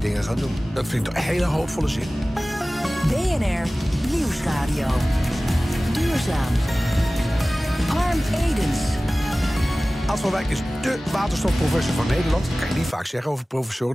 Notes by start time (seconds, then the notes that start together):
Already playing: A1
0.16 A1, kick
0.36 A1, snare, open hi-hat
0.57 A1, kick
0.78 A1, open hi-hat
1.00 A1
1.18 C#2, snare, open hi-hat
1.39 D2, kick
1.59 D2, open hi-hat
1.81 D2, kick
2.01 D2, snare, open hi-hat
2.22 kick, snare
2.34 snare
2.43 D2, open hi-hat
2.66 D2
2.83 D2, snare, open hi-hat
3.04 D2, kick
3.24 D2, kick, open hi-hat
3.45 D2, kick
3.65 D2, snare, open hi-hat
3.86 D2, kick
3.97 snare
4.07 D2, open hi-hat
4.29 D2
4.48 D2, snare, open hi-hat
4.69 D2, kick
4.90 E1 E2 B2 E3 G#3 B3 E4, kick, open hi-hat
5.10 E1, kick
5.31 E1, snare, open hi-hat
5.52 E3 G#3 B3 E4, kick
5.74 E1, open hi-hat
5.95 E1
6.14 E1 E3 G#3 B3 E4, snare, open hi-hat
6.35 B1, kick
6.55 A1 A2 E3 A3 C#4, kick, open hi-hat
6.59 E4
6.76 A1, kick
6.97 A1, snare, open hi-hat
7.18 A1 A2 E3 A3 C#4 E4, kick
7.39 A1, open hi-hat
7.60 A1
7.78 A1 A2 E3 A3 C#4 E4, snare, open hi-hat
7.99 D2 D3 A3 D4 F#4, kick
8.18 D2, open hi-hat
8.40 D2, kick
8.61 D2 D3 A3 D4 F#4, snare, open hi-hat
8.81 kick
9.01 D2, open hi-hat
9.21 D2 D3 A3 D4 F#4
9.42 D2, snare, open hi-hat
9.62 D2 D3 A3 D4 F#4, kick
9.83 D2, kick, open hi-hat
10.04 D2, kick
10.24 D2 D3 A3 D4 F#4, snare, open hi-hat
10.45 D2, kick
10.65 D2, open hi-hat
10.85 D2 D3 A3 D4 F#4
11.06 D2, snare, open hi-hat
11.27 D2, kick
11.48 E1 E2 B2 E3, kick, crash
11.68 crash
11.89 snare, crash
12.09 A1 A2 E3 A3, kick, crash
12.30 E1 E2 B2, kick, crash
12.49 E1 E2 B2 E3, crash
12.70 E1 E2 B2, snare, crash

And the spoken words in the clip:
dingen gaan doen. Dat vind ik een hele hoopvolle zin. BNR Nieuwsradio. Duurzaam. Harm Edens. Ad van Wijk is dé waterstofprofessor van Nederland. Dat kan je niet vaak zeggen over professoren.